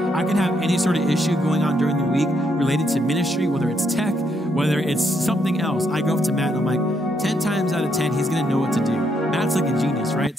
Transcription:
0, 0, Header, 1, 2, 480
1, 0, Start_track
1, 0, Key_signature, 6, "major"
1, 0, Tempo, 500000
1, 9860, End_track
2, 0, Start_track
2, 0, Title_t, "Ambient pad"
2, 0, Program_c, 0, 92
2, 0, Note_on_c, 0, 51, 78
2, 0, Note_on_c, 0, 54, 75
2, 0, Note_on_c, 0, 58, 72
2, 39, Note_on_c, 0, 61, 73
2, 40, Note_on_c, 0, 65, 83
2, 3294, Note_off_c, 0, 54, 0
2, 3294, Note_off_c, 0, 58, 0
2, 3298, Note_off_c, 0, 61, 0
2, 3298, Note_off_c, 0, 65, 0
2, 3328, Note_on_c, 0, 54, 72
2, 3328, Note_on_c, 0, 59, 75
2, 3329, Note_on_c, 0, 56, 69
2, 3330, Note_on_c, 0, 66, 88
2, 6585, Note_off_c, 0, 51, 0
2, 6588, Note_off_c, 0, 54, 0
2, 6588, Note_off_c, 0, 59, 0
2, 6625, Note_on_c, 0, 51, 82
2, 6625, Note_on_c, 0, 61, 73
2, 6626, Note_on_c, 0, 58, 74
2, 9860, Note_off_c, 0, 51, 0
2, 9860, Note_off_c, 0, 56, 0
2, 9860, Note_off_c, 0, 58, 0
2, 9860, Note_off_c, 0, 61, 0
2, 9860, Note_off_c, 0, 66, 0
2, 9860, End_track
0, 0, End_of_file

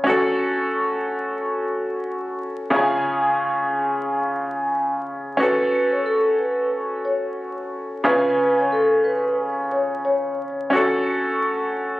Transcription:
0, 0, Header, 1, 3, 480
1, 0, Start_track
1, 0, Key_signature, 3, "minor"
1, 0, Tempo, 666667
1, 39, Time_signature, 4, 2, 24, 8
1, 8636, End_track
2, 0, Start_track
2, 0, Title_t, "Vibraphone"
2, 0, Program_c, 0, 11
2, 3879, Note_on_c, 0, 71, 106
2, 4237, Note_off_c, 0, 71, 0
2, 4260, Note_on_c, 0, 73, 83
2, 4349, Note_off_c, 0, 73, 0
2, 4362, Note_on_c, 0, 69, 95
2, 4576, Note_off_c, 0, 69, 0
2, 4600, Note_on_c, 0, 71, 78
2, 4816, Note_off_c, 0, 71, 0
2, 5076, Note_on_c, 0, 73, 76
2, 5204, Note_off_c, 0, 73, 0
2, 5803, Note_on_c, 0, 71, 109
2, 6159, Note_off_c, 0, 71, 0
2, 6184, Note_on_c, 0, 73, 71
2, 6271, Note_off_c, 0, 73, 0
2, 6281, Note_on_c, 0, 69, 89
2, 6496, Note_off_c, 0, 69, 0
2, 6512, Note_on_c, 0, 71, 83
2, 6731, Note_off_c, 0, 71, 0
2, 6998, Note_on_c, 0, 73, 74
2, 7125, Note_off_c, 0, 73, 0
2, 7235, Note_on_c, 0, 73, 87
2, 7453, Note_off_c, 0, 73, 0
2, 8636, End_track
3, 0, Start_track
3, 0, Title_t, "Upright piano"
3, 0, Program_c, 1, 0
3, 0, Control_c, 1, 64, 127
3, 26, Note_on_c, 1, 61, 72
3, 47, Control_c, 1, 64, 0
3, 47, Note_on_c, 1, 66, 68
3, 65, Note_on_c, 1, 69, 78
3, 187, Control_c, 1, 64, 127
3, 1924, Note_off_c, 1, 61, 0
3, 1934, Note_off_c, 1, 66, 0
3, 1943, Note_off_c, 1, 69, 0
3, 1947, Note_on_c, 1, 49, 67
3, 1958, Note_on_c, 1, 61, 59
3, 1967, Note_on_c, 1, 65, 59
3, 1969, Control_c, 1, 64, 0
3, 1977, Note_on_c, 1, 68, 65
3, 1988, Note_on_c, 1, 80, 73
3, 2105, Control_c, 1, 64, 127
3, 3844, Note_off_c, 1, 49, 0
3, 3849, Note_off_c, 1, 61, 0
3, 3854, Note_off_c, 1, 65, 0
3, 3859, Note_off_c, 1, 68, 0
3, 3865, Note_off_c, 1, 80, 0
3, 3867, Note_on_c, 1, 61, 71
3, 3886, Note_on_c, 1, 66, 67
3, 3888, Control_c, 1, 64, 0
3, 3905, Note_on_c, 1, 69, 81
3, 4034, Control_c, 1, 64, 127
3, 5764, Note_off_c, 1, 61, 0
3, 5774, Note_off_c, 1, 66, 0
3, 5783, Note_off_c, 1, 69, 0
3, 5788, Note_on_c, 1, 49, 68
3, 5796, Note_on_c, 1, 61, 60
3, 5807, Note_on_c, 1, 65, 60
3, 5808, Control_c, 1, 64, 0
3, 5827, Note_on_c, 1, 80, 71
3, 5913, Control_c, 1, 64, 127
3, 7685, Note_off_c, 1, 49, 0
3, 7689, Note_off_c, 1, 61, 0
3, 7694, Note_off_c, 1, 65, 0
3, 7704, Note_off_c, 1, 80, 0
3, 7704, Note_on_c, 1, 61, 70
3, 7724, Note_on_c, 1, 66, 68
3, 7729, Control_c, 1, 64, 0
3, 7744, Note_on_c, 1, 69, 80
3, 7869, Control_c, 1, 64, 127
3, 8636, Note_off_c, 1, 61, 0
3, 8636, Note_off_c, 1, 66, 0
3, 8636, Note_off_c, 1, 69, 0
3, 8636, End_track
0, 0, End_of_file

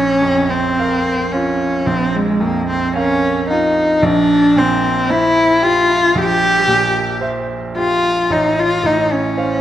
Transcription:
0, 0, Header, 1, 3, 480
1, 0, Start_track
1, 0, Key_signature, -5, "minor"
1, 0, Tempo, 1145038
1, 323, Tempo, 1086957
1, 1762, Time_signature, 4, 2, 24, 8
1, 1763, Tempo, 1069519
1, 4264, End_track
2, 0, Start_track
2, 0, Title_t, "Grand piano"
2, 0, Program_c, 0, 0
2, 0, Control_c, 0, 64, 127
2, 0, Note_on_c, 0, 34, 67
2, 90, Note_on_c, 0, 41, 51
2, 331, Note_on_c, 0, 77, 54
2, 333, Note_on_c, 0, 70, 47
2, 472, Note_off_c, 0, 41, 0
2, 552, Note_off_c, 0, 70, 0
2, 552, Note_off_c, 0, 77, 0
2, 574, Note_on_c, 0, 65, 52
2, 790, Note_off_c, 0, 34, 0
2, 805, Note_on_c, 0, 34, 61
2, 952, Note_off_c, 0, 65, 0
2, 1044, Note_on_c, 0, 41, 52
2, 1288, Note_on_c, 0, 70, 52
2, 1288, Note_on_c, 0, 77, 55
2, 1428, Note_off_c, 0, 41, 0
2, 1508, Note_off_c, 0, 70, 0
2, 1508, Note_off_c, 0, 77, 0
2, 1530, Note_on_c, 0, 65, 51
2, 1745, Note_off_c, 0, 34, 0
2, 1759, Note_on_c, 0, 34, 68
2, 1765, Note_off_c, 0, 65, 0
2, 1769, Control_c, 0, 64, 0
2, 1833, Control_c, 0, 64, 127
2, 2001, Note_on_c, 0, 46, 53
2, 2239, Note_on_c, 0, 72, 50
2, 2239, Note_on_c, 0, 76, 55
2, 2383, Note_off_c, 0, 46, 0
2, 2459, Note_off_c, 0, 72, 0
2, 2459, Note_off_c, 0, 76, 0
2, 2475, Note_on_c, 0, 67, 55
2, 2694, Note_off_c, 0, 34, 0
2, 2714, Note_on_c, 0, 34, 62
2, 2855, Note_off_c, 0, 67, 0
2, 2951, Note_on_c, 0, 46, 53
2, 3190, Note_on_c, 0, 72, 50
2, 3191, Note_on_c, 0, 76, 53
2, 3340, Note_off_c, 0, 46, 0
2, 3417, Note_off_c, 0, 72, 0
2, 3418, Note_off_c, 0, 76, 0
2, 3444, Note_on_c, 0, 67, 49
2, 3661, Note_off_c, 0, 34, 0
2, 3678, Note_on_c, 0, 33, 64
2, 3682, Note_off_c, 0, 67, 0
2, 3686, Control_c, 0, 64, 0
2, 3755, Control_c, 0, 64, 127
2, 3919, Note_on_c, 0, 45, 50
2, 4161, Note_on_c, 0, 72, 42
2, 4163, Note_on_c, 0, 77, 49
2, 4264, Note_off_c, 0, 33, 0
2, 4264, Note_off_c, 0, 45, 0
2, 4264, Note_off_c, 0, 72, 0
2, 4264, Note_off_c, 0, 77, 0
2, 4264, End_track
3, 0, Start_track
3, 0, Title_t, "Cello"
3, 0, Program_c, 1, 42
3, 0, Note_on_c, 1, 61, 89
3, 210, Note_on_c, 1, 60, 81
3, 217, Note_off_c, 1, 61, 0
3, 567, Note_on_c, 1, 61, 78
3, 573, Note_off_c, 1, 60, 0
3, 804, Note_on_c, 1, 60, 85
3, 811, Note_off_c, 1, 61, 0
3, 933, Note_on_c, 1, 56, 79
3, 940, Note_off_c, 1, 60, 0
3, 1054, Note_on_c, 1, 58, 77
3, 1061, Note_off_c, 1, 56, 0
3, 1169, Note_off_c, 1, 58, 0
3, 1175, Note_on_c, 1, 60, 74
3, 1287, Note_off_c, 1, 60, 0
3, 1294, Note_on_c, 1, 61, 95
3, 1525, Note_off_c, 1, 61, 0
3, 1530, Note_on_c, 1, 63, 81
3, 1771, Note_on_c, 1, 62, 95
3, 1778, Note_off_c, 1, 63, 0
3, 2010, Note_on_c, 1, 60, 82
3, 2016, Note_off_c, 1, 62, 0
3, 2247, Note_on_c, 1, 64, 94
3, 2254, Note_off_c, 1, 60, 0
3, 2488, Note_on_c, 1, 65, 92
3, 2495, Note_off_c, 1, 64, 0
3, 2728, Note_on_c, 1, 67, 98
3, 2735, Note_off_c, 1, 65, 0
3, 3202, Note_off_c, 1, 67, 0
3, 3444, Note_on_c, 1, 65, 87
3, 3688, Note_on_c, 1, 63, 74
3, 3695, Note_off_c, 1, 65, 0
3, 3812, Note_on_c, 1, 65, 87
3, 3818, Note_off_c, 1, 63, 0
3, 3932, Note_on_c, 1, 63, 79
3, 3939, Note_off_c, 1, 65, 0
3, 4048, Note_on_c, 1, 61, 77
3, 4055, Note_off_c, 1, 63, 0
3, 4264, Note_off_c, 1, 61, 0
3, 4264, End_track
0, 0, End_of_file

